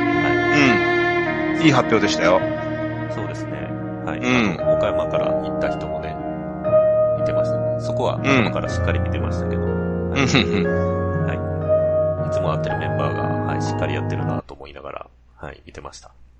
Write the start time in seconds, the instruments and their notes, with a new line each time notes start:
Already playing: harp A#2 A#3 B3 D4
0.09 harp D#2, cello F4
0.70 harp A#3 D#4
1.26 harp F#3 A#3 D#4, cello D#4
1.83 harp A#3 D#4
2.40 harp A#2
2.96 harp A#3 D#4
3.51 harp F#3 A#3 D#4
4.06 harp A#3 D#4
4.58 harp D#2 D#5
5.16 harp F#3 A#3 D#4
5.65 harp F5
6.18 harp F#3 A#3 D#4
6.64 harp A#2 D#5
7.16 harp F#3 A#3 D#4
8.17 harp F#3 A#3 D#4
8.66 harp F2 D5
9.19 harp F3 A#3 G#4
9.67 harp A#4
10.16 harp F3 A#3
10.21 harp G#4
10.64 harp F#2 C#5
11.12 harp D#3 A#3
11.18 harp F#4
11.61 harp D#5
12.17 harp D#3 A#3 F#4
12.69 harp G#2 G#5
13.20 harp D#3 B3 F#4
13.66 harp A#5
14.18 harp D#3 B3 F#4